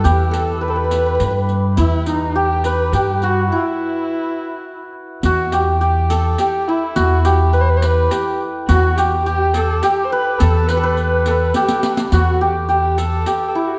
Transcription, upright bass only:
X:1
M:3/4
L:1/8
Q:1/4=104
K:none
V:1 name="Upright bass" clef=bass
E,,4 G,,2 | E,,4 G,,2 | z6 | E,,4 z2 |
E,,4 z2 | E,,4 z2 | E,,4 z2 | E,,4 z2 |]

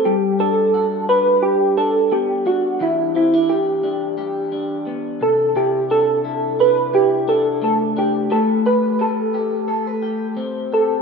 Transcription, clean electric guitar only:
X:1
M:4/4
L:1/16
Q:"Swing 16ths" 1/4=87
K:G
V:1 name="Clean electric guitar"
G,2 D2 F2 D4 D2 B,2 D2 | [E,G]2 C D G2 D2 G2 D2 B,2 C,2 | [C,E]2 D2 E2 D2 E2 D2 A,2 D2 | [A,B]2 G2 B2 G2 A B G2 C2 G2 |]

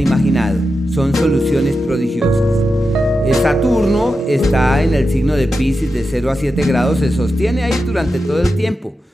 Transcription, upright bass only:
X:1
M:4/4
L:1/8
Q:"Swing" 1/4=55
K:Db
V:1 name="Upright bass" clef=bass
D,,3 z A,,,3 z | A,,,4 D,,2- (3D,, F,, =G,, |]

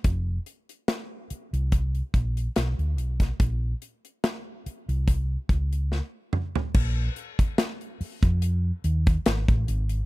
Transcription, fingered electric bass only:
X:1
M:4/4
L:1/16
Q:"Swing 16ths" 1/4=72
K:Bbdor
V:1 name="Fingered electric bass" clef=bass
F,,,2 z4 z C,,3 B,,,2 =B,,, =D,, B,,,2 | B,,,2 z4 z C,,3 D,,3 z3 | B,,,2 z4 z F,,3 E,,2 A,,, =A,,, _A,,,2 |]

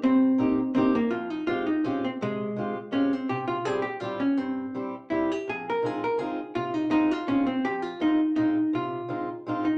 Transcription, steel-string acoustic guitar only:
X:1
M:3/4
L:1/8
Q:1/4=166
K:Cm
V:1 name="Steel-string acoustic guitar"
G,,2 [B,CEG] z [B,CEG] z | [K:Fm] F,,2 [A,CFG] z [A,CFG] z | C,2 [A,CFG] z [A,CFG] z | C,2 [G,C=EG] z [G,CEG] z |
G,,2 [G,C=EG] z [G,CEG] z | F,,2 [A,CEF] z [A,CEF] z | C,2 [A,CEF] z [A,CEF] z | F,,2 [A,CEF] z [A,CEF] z |
C,2 [A,CEF] z [A,CEF] z |]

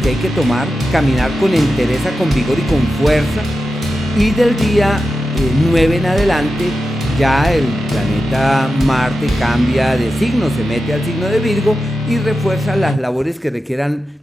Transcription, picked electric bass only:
X:1
M:4/4
L:1/8
Q:1/4=73
K:Cdor
V:1 name="Picked electric bass" clef=bass
A,,,2 C,,2 B,,,2 G,,, D,,, | D,,,2 F,,,2 D,,,2 F,,,2 | A,,,2 C,,2 B,,,2 G,,, D,,,- | D,,,8 |]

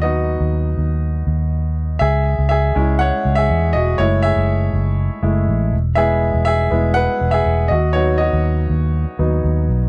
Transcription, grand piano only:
X:1
M:4/4
L:1/16
Q:1/4=121
K:C#m
V:1 name="Grand piano"
[Fd]12- [Fd]2 z2 | [Ge]4 [Ge]4 [cf]3 [Ge]3 [Fd]2 | c2 [Ge]12 z2 | [Ge]4 [Ge]4 [Bf]3 [Ge]3 [Fd]2 |
[Fc]2 [Fd]12 z2 |]
V:2 name="Grand piano"
[F,B,D]16 | z6 [G,CE]8- [G,CE]2 | [G,A,E]6 z4 [G,A,E]2 z4 | [G,B,E]6 [G,B,E]2 z8 |
[F,B,D]8- [F,B,D]2 [F,B,D]2 z4 |]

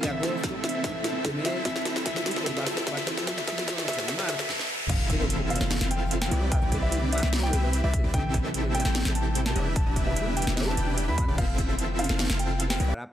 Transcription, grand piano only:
X:1
M:4/4
L:1/16
Q:1/4=148
K:Am
V:1 name="Grand piano"
e2 z4 e2 e2 z4 e2 | e2 z2 e2 z2 e2 z2 e2 z2 | e2 e2 e2 e2 e2 e2 z4 | f2 z4 f2 z2 g2 z g2 z |
g2 z e2 z e2 z g2 z2 e2 z | g2 z4 g2 z2 a2 z a2 z | a2 z e2 z g2 z a2 z2 b2 z | f2 z4 f2 z2 g2 z g2 z |]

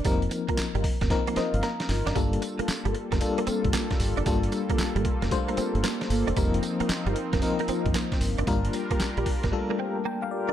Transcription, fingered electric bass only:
X:1
M:4/4
L:1/16
Q:"Swing 16ths" 1/4=114
K:Gm
V:1 name="Fingered electric bass" clef=bass
F,,,2 z3 G,,, z F,,, z3 G,,, z2 G,,, ^F,,, | G,,,2 z3 G,,, z F,,, z3 G,,, z2 G,,, ^F,,, | G,,,2 z3 G,,, z F,,, z3 G,,, z2 G,,, =E,,, | F,,,2 z3 G,,, z F,,, z3 G,,, z2 G,,, ^F,,, |
G,,,2 z3 B,,, z G,,, z8 |]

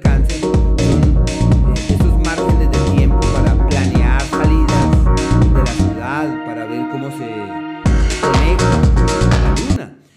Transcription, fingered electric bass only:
X:1
M:4/4
L:1/16
Q:"Swing 16ths" 1/4=123
K:Ebm
V:1 name="Fingered electric bass" clef=bass
E,, z4 z B,,, E,, z B,,, z B,,,2 D,, z G,, | G,, z4 z D,, G,, G,, z G,,, G,,, G,,, z G,, z | E,, z4 z B,,, E,, z B,,, z B,,,2 D,, z G,, | z16 |
E,, z4 z B,,, E,, z B,,, z B,,,2 D,, z G,, |]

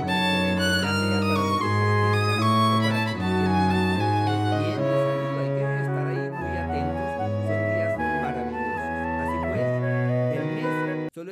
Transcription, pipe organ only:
X:1
M:6/8
L:1/8
Q:3/8=76
K:C#m
V:1 name="Pipe organ"
[DAc]3 [D^Ad]3 | [FGd]3 [Ec]3 | [DFd]3 [G,DF^B]3 | [CEG]6 |
[K:E] [B,EG]6 | [B,FA]3 [B,EG]3 | [B,FB]6 |]
V:2 name="Pipe organ" clef=bass
F,,3 =G,,3 | G,,3 A,,3 | F,,3 G,,3 | C,4- C, z |
[K:E] E,,3 G,,3 | D,,3 E,,3 | B,,3 D,3 |]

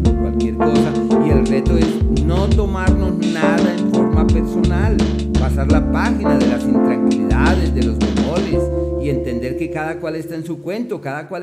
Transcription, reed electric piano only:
X:1
M:4/4
L:1/16
Q:"Swing 16ths" 1/4=85
K:Dm
V:1 name="Reed electric piano"
[A,B,F]3 [A,B,F]3 [A,B,G]8- [A,B,G]2 | [G,A,D]3 [G,A,D]3 [G,A,F]8- [G,A,F]2 | [A,CD]3 [A,CD]3 [A,CF]8- [A,CF]2 | [EFc]16 |]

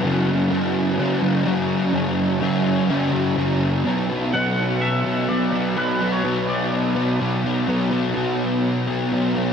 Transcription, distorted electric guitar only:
X:1
M:4/4
L:1/8
Q:1/4=126
K:F#phr
V:1 name="Distorted electric guitar" clef=bass
[F,,C,F,]2 [F,,C,F,]2 [F,,C,F,] [C,F,] [F,,C,F,]2 | [F,,C,F,]2 [F,,C,F,]2 [F,,C,F,] [C,F,] [F,,C,F,]2 | [K:Bm] [B,,F,B,] [F,B,] [B,,F,B,]3 [F,B,] [B,,F,B,] [F,B,] | [B,,F,B,] [F,B,] [B,,F,B,]3 [F,B,] [B,,F,B,] [F,B,] |
[B,,F,B,] [F,B,] [B,,F,B,]3 [F,B,] [B,,F,B,] [F,B,] |]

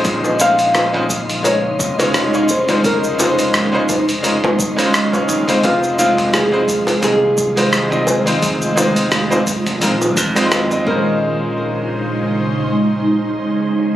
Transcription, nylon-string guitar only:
X:1
M:4/4
L:1/8
Q:"Swing 16ths" 1/4=86
K:Bbm
V:1 name="Nylon-string guitar"
z f3 d3 c | B c6 z | F F A2 A4- | A6 z B- |
B8 |]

